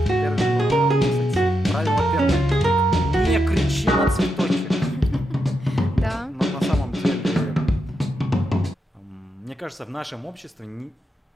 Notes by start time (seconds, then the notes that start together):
0.06 G#2 F#4, kick, ride
0.38 A#2 F#4, kick, snare, hi-hat pedal, ride
0.60 G#4
0.70 C#3 A#4, kick, ride
0.90 G#4
1.01 B2, kick, snare, hi-hat pedal, ride
1.33 F#2 F#4, kick, ride
1.65 G#2, kick, snare, hi-hat pedal, ride
1.85 A4, ride
1.97 F2 A#4, kick, ride
2.19 C#4
2.28 C#2 F4, kick, snare, hi-hat pedal, ride
2.49 G#4, ride
2.60 F#2 A#4, kick, ride
2.92 E2, kick, snare, hi-hat pedal, ride
3.04 C#2
3.13 A#1 F#4, ride
3.24 D#2 E4, kick, ride
3.56 C#2, kick, snare, hi-hat pedal, ride
3.76 C#2, ride
3.87 B1 G#3 C#4 D#4 F#4 A#4, snare
4.07 kick
4.19 snare, hi-hat pedal
4.39 snare
4.50 snare
4.70 snare
4.82 hi-hat pedal, high tom
5.02 kick
5.14 mid tom
5.34 mid tom
5.46 hi-hat pedal, mid tom
5.66 mid tom
5.78 floor tom
5.98 kick
6.09 hi-hat pedal
6.41 snare
6.61 snare
6.73 kick, hi-hat pedal
6.93 snare
7.05 snare
7.25 snare
7.36 hi-hat pedal, high tom
7.56 high tom
7.68 kick
7.89 mid tom
8.00 hi-hat pedal, mid tom
8.20 mid tom
8.32 floor tom
8.52 floor tom
8.64 floor tom, hi-hat pedal